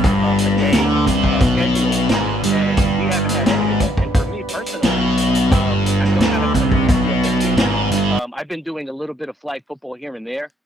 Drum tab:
HH |x-x-x-x-x-xxx-x-|x-xxx-x-x-xxx-xx|x-x-x-x-x-xxx-x-|
SD |---oo-------o---|---oo-------o---|---oo-------o---|
BD |o-----ooo-------|o-----ooo-------|o-----ooo-------|